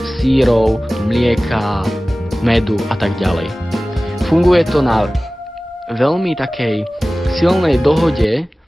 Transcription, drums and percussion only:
0.19 kick medium
0.19 closed hi-hat medium
0.19 tambourine soft
0.42 kick medium
0.42 snare loud
0.42 closed hi-hat loud
0.42 tambourine loud
0.66 kick medium
0.66 closed hi-hat medium
0.66 tambourine medium
0.89 snare loud
0.89 closed hi-hat medium
0.89 tambourine loud
1.13 closed hi-hat medium
1.13 tambourine medium
1.37 kick loud
1.37 snare medium
1.37 closed hi-hat medium
1.37 tambourine medium
1.61 closed hi-hat medium
1.61 tambourine medium
1.84 snare loud
1.84 closed hi-hat loud
1.84 tambourine medium
2.08 kick medium
2.08 closed hi-hat medium
2.08 tambourine medium
2.31 kick medium
2.31 snare loud
2.31 closed hi-hat loud
2.31 tambourine loud
2.55 kick medium
2.55 closed hi-hat medium
2.55 tambourine medium
2.67 snare soft
2.78 snare loud
2.78 closed hi-hat medium
2.78 tambourine loud
3.01 closed hi-hat medium
3.01 tambourine medium
3.14 closed hi-hat soft
3.24 kick loud
3.24 snare loud
3.24 closed hi-hat medium
3.24 tambourine loud
3.48 closed hi-hat medium
3.48 tambourine medium
3.71 snare loud
3.71 closed hi-hat loud
3.71 tambourine medium
3.96 kick medium
3.96 closed hi-hat medium
3.96 tambourine medium
4.08 closed hi-hat soft
4.18 kick medium
4.18 snare loud
4.18 closed hi-hat loud
4.18 tambourine loud
4.43 kick medium
4.43 closed hi-hat medium
4.43 tambourine medium
4.57 snare soft
4.66 snare loud
4.66 closed hi-hat medium
4.66 tambourine loud
4.90 closed hi-hat medium
4.90 tambourine medium
5.04 closed hi-hat soft
5.15 kick loud
5.15 crash medium
7.01 kick loud
7.01 snare loud
7.01 crash loud
7.01 tambourine loud
7.25 kick loud
7.25 ride medium
7.25 tambourine medium
7.49 snare loud
7.49 ride medium
7.49 tambourine medium
7.73 kick medium
7.73 ride medium
7.73 tambourine medium
7.96 snare loud
7.96 ride loud
7.96 tambourine loud
8.19 kick medium
8.19 ride medium
8.19 tambourine medium

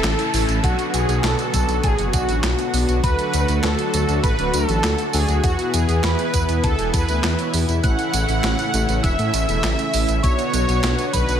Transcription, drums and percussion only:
0.04 snare loud
0.04 clap loud
0.04 closed hi-hat medium
0.04 tambourine soft
0.19 closed hi-hat soft
0.19 tambourine soft
0.34 open hi-hat medium
0.34 tambourine medium
0.49 closed hi-hat soft
0.49 tambourine soft
0.64 kick loud
0.64 closed hi-hat medium
0.64 tambourine soft
0.79 closed hi-hat soft
0.79 tambourine soft
0.94 closed hi-hat loud
0.94 tambourine medium
1.09 closed hi-hat soft
1.09 tambourine soft
1.24 snare loud
1.24 clap medium
1.24 closed hi-hat medium
1.24 tambourine soft
1.39 closed hi-hat soft
1.39 tambourine soft
1.54 kick medium
1.54 closed hi-hat loud
1.54 tambourine medium
1.69 closed hi-hat soft
1.69 tambourine soft
1.84 kick loud
1.84 closed hi-hat medium
1.84 tambourine soft
1.99 closed hi-hat soft
1.99 tambourine soft
2.13 kick loud
2.13 closed hi-hat loud
2.13 tambourine medium
2.29 closed hi-hat soft
2.29 tambourine soft
2.44 snare loud
2.44 clap loud
2.44 closed hi-hat medium
2.44 tambourine soft
2.59 closed hi-hat soft
2.59 tambourine soft
2.74 open hi-hat medium
2.74 tambourine medium
2.89 closed hi-hat soft
2.89 tambourine soft
3.04 kick loud
3.04 closed hi-hat medium
3.04 tambourine soft
3.19 closed hi-hat soft
3.19 tambourine soft
3.34 closed hi-hat loud
3.34 tambourine medium
3.48 closed hi-hat soft
3.48 tambourine soft
3.63 snare loud
3.63 clap medium
3.63 closed hi-hat medium
3.63 tambourine soft
3.79 closed hi-hat soft
3.79 tambourine soft
3.94 closed hi-hat loud
3.94 tambourine medium
4.09 closed hi-hat soft
4.09 tambourine soft
4.24 kick loud
4.24 closed hi-hat medium
4.24 tambourine soft
4.39 closed hi-hat soft
4.39 tambourine soft
4.54 closed hi-hat medium
4.54 tambourine medium
4.69 closed hi-hat soft
4.69 tambourine soft
4.84 snare loud
4.84 clap medium
4.84 closed hi-hat medium
4.84 tambourine soft
4.98 closed hi-hat soft
4.98 tambourine soft
5.13 open hi-hat medium
5.13 tambourine medium
5.29 closed hi-hat soft
5.29 tambourine soft
5.44 kick loud
5.44 closed hi-hat medium
5.44 tambourine soft
5.59 closed hi-hat soft
5.59 tambourine soft
5.74 closed hi-hat loud
5.74 tambourine medium
5.89 closed hi-hat soft
5.89 tambourine soft
6.04 snare loud
6.04 clap medium
6.04 closed hi-hat medium
6.04 tambourine soft
6.19 closed hi-hat soft
6.19 tambourine soft
6.34 kick medium
6.34 closed hi-hat medium
6.34 tambourine medium
6.49 closed hi-hat soft
6.49 tambourine soft
6.64 kick loud
6.64 closed hi-hat medium
6.64 tambourine soft
6.79 closed hi-hat soft
6.79 tambourine soft
6.94 kick loud
6.94 closed hi-hat medium
6.94 tambourine medium
7.09 closed hi-hat soft
7.09 tambourine soft
7.24 snare loud
7.24 clap medium
7.24 closed hi-hat medium
7.24 tambourine soft
7.39 closed hi-hat soft
7.39 tambourine soft
7.54 open hi-hat medium
7.54 tambourine medium
7.69 closed hi-hat soft
7.69 tambourine soft
7.84 kick loud
7.84 closed hi-hat medium
7.84 tambourine soft
7.99 closed hi-hat soft
7.99 tambourine soft
8.14 closed hi-hat medium
8.14 tambourine medium
8.29 closed hi-hat soft
8.29 tambourine soft
8.44 snare loud
8.44 clap medium
8.44 closed hi-hat medium
8.44 tambourine soft
8.59 closed hi-hat soft
8.59 tambourine soft
8.74 closed hi-hat medium
8.74 tambourine medium
8.89 closed hi-hat soft
8.89 tambourine soft
9.04 kick loud
9.04 closed hi-hat medium
9.04 tambourine soft
9.19 closed hi-hat soft
9.19 tambourine soft
9.34 closed hi-hat medium
9.34 tambourine medium
9.49 closed hi-hat soft
9.49 tambourine soft
9.64 snare loud
9.64 clap loud
9.64 closed hi-hat medium
9.64 tambourine soft
9.79 closed hi-hat soft
9.79 tambourine soft
9.94 open hi-hat medium
9.94 tambourine medium
10.09 closed hi-hat soft
10.09 tambourine soft
10.24 kick loud
10.24 closed hi-hat medium
10.24 tambourine soft
10.39 closed hi-hat soft
10.39 tambourine soft
10.54 closed hi-hat medium
10.54 tambourine medium
10.69 closed hi-hat soft
10.69 tambourine soft
10.84 snare loud
10.84 clap medium
10.84 closed hi-hat medium
10.84 tambourine soft
10.99 closed hi-hat soft
10.99 tambourine soft
11.14 kick medium
11.14 closed hi-hat medium
11.14 tambourine medium
11.29 closed hi-hat soft
11.29 tambourine soft

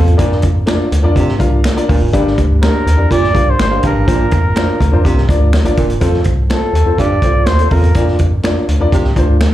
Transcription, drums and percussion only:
0.08 closed hi-hat soft
0.19 kick loud
0.19 closed hi-hat medium
0.32 snare soft
0.42 kick medium
0.42 closed hi-hat medium
0.67 finger snap medium
0.67 snare loud
0.67 closed hi-hat medium
0.92 closed hi-hat medium
1.16 kick medium
1.16 closed hi-hat medium
1.28 snare soft
1.40 kick medium
1.40 closed hi-hat medium
1.64 finger snap medium
1.64 snare medium
1.64 closed hi-hat medium
1.77 closed hi-hat medium
1.89 kick medium
1.89 open hi-hat soft
2.13 kick loud
2.13 closed hi-hat medium
2.27 snare soft
2.38 kick medium
2.38 closed hi-hat medium
2.62 finger snap medium
2.62 snare loud
2.62 closed hi-hat medium
2.87 closed hi-hat medium
3.11 kick medium
3.11 closed hi-hat medium
3.24 snare soft
3.35 kick medium
3.35 closed hi-hat medium
3.59 finger snap medium
3.59 snare medium
3.59 closed hi-hat medium
3.83 kick medium
3.83 closed hi-hat medium
4.08 kick loud
4.08 closed hi-hat loud
4.31 kick medium
4.31 closed hi-hat medium
4.56 finger snap medium
4.56 snare loud
4.56 closed hi-hat medium
4.80 kick medium
4.80 closed hi-hat medium
5.05 kick medium
5.05 closed hi-hat medium
5.17 snare soft
5.29 kick medium
5.29 closed hi-hat medium
5.53 finger snap medium
5.53 snare medium
5.53 closed hi-hat medium
5.65 closed hi-hat medium
5.77 kick medium
5.77 closed hi-hat medium
5.90 closed hi-hat soft
6.01 kick medium
6.01 closed hi-hat medium
6.14 snare soft
6.24 kick medium
6.24 closed hi-hat medium
6.50 finger snap medium
6.50 snare loud
6.50 closed hi-hat medium
6.75 closed hi-hat medium
6.98 kick medium
6.98 closed hi-hat medium
7.22 kick medium
7.22 closed hi-hat medium
7.46 finger snap medium
7.46 snare medium
7.46 closed hi-hat medium
7.59 closed hi-hat soft
7.71 kick medium
7.71 open hi-hat soft
7.83 closed hi-hat soft
7.94 kick loud
7.94 closed hi-hat medium
8.08 snare soft
8.19 kick medium
8.19 closed hi-hat medium
8.43 finger snap medium
8.43 snare loud
8.43 closed hi-hat medium
8.69 closed hi-hat medium
8.92 kick medium
8.92 closed hi-hat medium
9.04 snare soft
9.16 kick medium
9.16 closed hi-hat medium
9.41 finger snap medium
9.41 snare loud
9.41 closed hi-hat medium

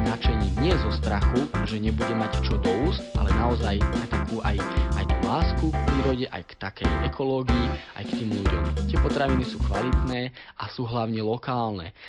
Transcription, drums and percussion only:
0.06 snare loud
0.06 closed hi-hat medium
0.06 cowbell medium
0.25 kick medium
0.40 snare soft
0.40 open hi-hat medium
0.70 kick loud
0.70 closed hi-hat medium
0.70 cowbell medium
0.90 snare soft
1.03 closed hi-hat medium
1.03 cowbell medium
1.21 kick medium
1.21 closed hi-hat medium
1.36 snare loud
1.36 closed hi-hat medium
1.36 cowbell medium
1.54 closed hi-hat soft
1.68 closed hi-hat medium
1.87 snare soft
2.00 closed hi-hat medium
2.00 cowbell medium
2.19 snare soft
2.33 closed hi-hat medium
2.51 kick loud
2.65 snare loud
2.65 closed hi-hat loud
2.65 cowbell medium
2.85 snare soft
2.99 snare soft
2.99 open hi-hat medium
3.15 kick medium
3.28 kick loud
3.28 closed hi-hat medium
3.28 cowbell medium
3.49 snare soft
3.60 closed hi-hat medium
3.60 cowbell medium
3.81 kick medium
3.81 closed hi-hat medium
3.93 snare loud
3.93 closed hi-hat loud
3.93 cowbell medium
4.13 closed hi-hat soft
4.27 snare soft
4.27 open hi-hat medium
4.45 snare soft
4.58 closed hi-hat loud
4.58 cowbell medium
4.77 kick loud
4.77 snare soft
4.92 closed hi-hat medium
5.09 kick medium
5.23 snare loud
5.23 closed hi-hat loud
5.23 cowbell medium
5.42 kick loud
5.57 snare soft
5.57 open hi-hat medium
5.88 kick loud
5.88 snare loud
5.88 crash medium
6.85 kick loud
6.85 snare loud
7.49 kick loud
7.49 snare loud
7.49 crash medium
8.13 snare loud
8.31 snare medium
8.45 kick loud
8.45 closed hi-hat medium
8.45 cowbell medium
8.64 snare soft
8.77 closed hi-hat medium
8.77 cowbell medium
8.96 kick medium
8.96 closed hi-hat medium
9.10 snare loud
9.10 closed hi-hat loud
9.10 cowbell medium
9.29 closed hi-hat soft
9.43 snare soft
9.43 open hi-hat medium
9.61 snare soft
9.74 closed hi-hat loud
9.74 cowbell medium
9.93 kick loud
9.93 snare soft
10.07 closed hi-hat medium

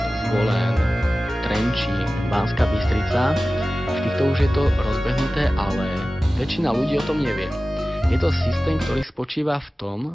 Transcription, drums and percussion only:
0.24 closed hi-hat medium
0.50 snare soft
0.50 closed hi-hat medium
0.76 kick loud
0.76 closed hi-hat medium
1.02 kick medium
1.02 closed hi-hat medium
1.29 closed hi-hat medium
1.54 snare loud
1.54 closed hi-hat medium
1.80 closed hi-hat medium
2.07 closed hi-hat medium
2.33 closed hi-hat medium
2.59 kick loud
2.59 closed hi-hat medium
2.84 kick medium
2.84 closed hi-hat medium
3.11 closed hi-hat medium
3.36 snare loud
3.36 closed hi-hat medium
3.62 closed hi-hat medium
3.88 closed hi-hat medium
4.14 closed hi-hat medium
4.39 kick loud
4.39 closed hi-hat medium
4.66 kick medium
4.66 closed hi-hat medium
4.92 closed hi-hat medium
5.18 snare medium
5.18 closed hi-hat medium
5.43 kick medium
5.43 closed hi-hat medium
5.70 closed hi-hat medium
5.96 closed hi-hat medium
6.22 kick loud
6.22 crash medium
6.48 closed hi-hat medium
6.74 closed hi-hat medium
6.99 snare loud
6.99 closed hi-hat medium
7.26 closed hi-hat medium
7.51 closed hi-hat medium
7.78 closed hi-hat medium
8.04 kick loud
8.04 closed hi-hat medium
8.30 closed hi-hat soft
8.55 closed hi-hat soft
8.81 snare loud
8.81 closed hi-hat medium

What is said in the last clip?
Zvolen, Trenčín, Banská Bystrica. V týchto už je to rozbehnuté, ale väčšina ľudí o tom nevie. Je to systém, ktorý spočíva v tom,